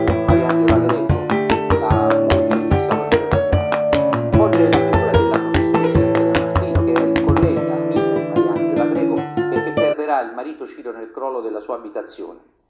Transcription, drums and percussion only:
0.08 cajon bass, cajon slap
0.29 cajon bass
0.69 cajon bass, cajon slap, clap
0.90 cajon slap
1.09 cajon bass
1.50 cajon slap, clap
1.70 cajon bass, cajon slap
1.91 cajon bass
2.31 cajon bass, cajon slap, clap
2.71 cajon bass
3.12 cajon slap, clap
3.32 cajon bass
3.53 cajon bass, cajon slap
3.93 cajon slap, clap
4.13 cajon slap, clap
4.34 cajon bass
4.73 cajon slap, clap
4.93 cajon bass, cajon slap, clap
5.15 cajon bass, cajon slap
5.55 cajon bass, cajon slap, clap
5.75 cajon slap
5.95 cajon bass
6.35 cajon slap, clap
6.55 cajon bass, cajon slap, clap
6.75 cajon bass, cajon slap
7.16 cajon slap, clap
7.29 cajon bass
7.42 cajon bass

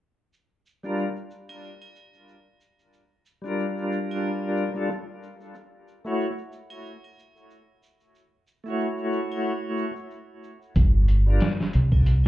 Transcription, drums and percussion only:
0.33 shaker
0.66 shaker
0.84 shaker
0.97 shaker
1.16 shaker
1.31 shaker
1.49 triangle, shaker
1.64 shaker
1.82 triangle
1.96 shaker
2.14 shaker
2.28 shaker
2.61 shaker
2.79 shaker
2.93 shaker
3.26 shaker
3.45 shaker
3.59 shaker
3.78 shaker
3.92 shaker
4.11 triangle, shaker
4.26 shaker
4.57 shaker
4.75 shaker
4.90 shaker
5.23 shaker
5.41 shaker
5.55 shaker
5.88 shaker
6.05 shaker
6.20 shaker
6.38 shaker
6.52 shaker
6.70 triangle, shaker
6.86 shaker
7.04 triangle
7.19 shaker
7.37 shaker
7.50 shaker
7.83 shaker
8.00 shaker
8.15 shaker
8.47 shaker
8.66 shaker
8.80 shaker
8.98 shaker
9.13 shaker
9.32 triangle, shaker
9.45 shaker
9.77 shaker
9.96 shaker
10.11 shaker
10.44 shaker
10.62 shaker
10.75 kick, closed hi-hat, shaker
11.08 closed hi-hat, shaker
11.27 shaker
11.40 snare, closed hi-hat, shaker
11.60 snare, shaker
11.73 closed hi-hat, shaker
11.92 kick, triangle, shaker
12.05 closed hi-hat, shaker
12.24 triangle

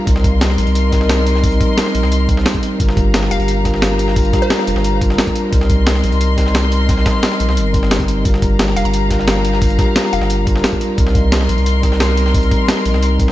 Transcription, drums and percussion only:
0.07 kick, closed hi-hat
0.16 snare
0.24 kick, closed hi-hat
0.41 snare, closed hi-hat
0.50 snare
0.58 closed hi-hat
0.67 closed hi-hat
0.75 closed hi-hat
0.92 kick, snare, closed hi-hat
1.01 snare
1.09 snare, closed hi-hat
1.27 closed hi-hat
1.35 snare
1.44 kick, closed hi-hat, open hi-hat
1.52 closed hi-hat
1.61 kick, closed hi-hat
1.78 snare, closed hi-hat
1.86 snare
1.95 closed hi-hat
2.03 snare
2.12 closed hi-hat
2.29 kick, closed hi-hat
2.37 snare
2.46 snare, closed hi-hat
2.54 kick, closed hi-hat
2.63 closed hi-hat
2.80 kick, closed hi-hat
2.89 snare
2.97 kick, closed hi-hat
3.14 snare, closed hi-hat
3.23 snare
3.31 closed hi-hat
3.40 closed hi-hat
3.48 closed hi-hat
3.65 kick, snare, closed hi-hat
3.74 snare
3.82 snare, closed hi-hat
3.99 closed hi-hat
4.08 snare
4.16 kick, closed hi-hat, open hi-hat
4.25 closed hi-hat
4.33 kick, snare, closed hi-hat
4.50 snare, closed hi-hat
4.59 snare
4.67 closed hi-hat
4.76 snare
4.84 closed hi-hat
5.01 kick, closed hi-hat
5.10 snare
5.18 snare, closed hi-hat
5.27 kick, closed hi-hat
5.35 closed hi-hat
5.53 kick, closed hi-hat
5.61 snare
5.70 kick, closed hi-hat
5.87 snare, closed hi-hat
5.95 snare
6.04 closed hi-hat
6.12 closed hi-hat
6.21 closed hi-hat
6.38 kick, snare, closed hi-hat
6.46 snare
6.55 snare, closed hi-hat
6.72 closed hi-hat
6.89 kick, snare, closed hi-hat
6.97 snare
7.06 kick, snare, closed hi-hat
7.23 snare, closed hi-hat
7.32 snare
7.40 closed hi-hat
7.49 snare
7.57 closed hi-hat
7.74 kick, closed hi-hat
7.83 snare
7.91 snare, closed hi-hat
8.00 kick, closed hi-hat
8.08 closed hi-hat
8.25 kick, closed hi-hat
8.34 snare
8.42 kick, closed hi-hat
8.59 snare, closed hi-hat
8.68 snare
8.76 closed hi-hat
8.85 closed hi-hat
8.94 closed hi-hat
9.11 kick, snare, closed hi-hat
9.19 snare
9.28 snare, closed hi-hat
9.45 closed hi-hat
9.53 snare
9.62 kick, closed hi-hat, open hi-hat
9.70 closed hi-hat
9.79 kick, snare, closed hi-hat
9.96 snare, closed hi-hat
10.04 snare
10.13 closed hi-hat
10.21 snare
10.30 closed hi-hat
10.47 kick, closed hi-hat
10.56 snare
10.64 snare, closed hi-hat
10.73 kick, closed hi-hat
10.81 closed hi-hat
10.98 kick, closed hi-hat
11.07 snare
11.15 kick, closed hi-hat
11.32 snare, closed hi-hat
11.41 snare
11.49 closed hi-hat
11.58 closed hi-hat
11.66 closed hi-hat
11.83 kick, snare, closed hi-hat
11.92 snare
12.00 snare, closed hi-hat
12.17 closed hi-hat
12.26 snare
12.34 kick, closed hi-hat, open hi-hat
12.43 closed hi-hat
12.51 kick, closed hi-hat
12.68 snare, closed hi-hat
12.77 snare
12.86 closed hi-hat
12.94 snare
13.03 closed hi-hat
13.20 kick, closed hi-hat
13.28 snare

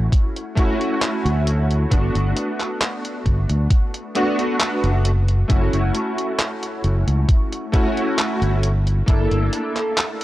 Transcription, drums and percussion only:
0.12 kick, closed hi-hat
0.36 closed hi-hat
0.57 kick, closed hi-hat
0.81 closed hi-hat
1.02 clap, closed hi-hat
1.26 closed hi-hat
1.47 closed hi-hat
1.71 closed hi-hat
1.91 kick, closed hi-hat
2.15 closed hi-hat
2.36 closed hi-hat
2.60 clap, closed hi-hat
2.81 clap, closed hi-hat
3.05 closed hi-hat
3.26 kick, closed hi-hat
3.50 closed hi-hat
3.70 kick, closed hi-hat
3.94 closed hi-hat
4.15 closed hi-hat
4.39 closed hi-hat
4.60 clap, closed hi-hat
4.84 closed hi-hat
5.05 closed hi-hat
5.28 closed hi-hat
5.50 kick, closed hi-hat
5.73 closed hi-hat
5.95 closed hi-hat
6.18 closed hi-hat
6.39 clap, closed hi-hat
6.63 closed hi-hat
6.84 closed hi-hat
7.08 closed hi-hat
7.29 kick, closed hi-hat
7.53 closed hi-hat
7.74 kick, closed hi-hat
7.97 closed hi-hat
8.19 clap, closed hi-hat
8.42 closed hi-hat
8.63 closed hi-hat
8.87 closed hi-hat
9.08 kick, closed hi-hat
9.31 closed hi-hat
9.53 closed hi-hat
9.76 clap, closed hi-hat
9.97 clap, closed hi-hat

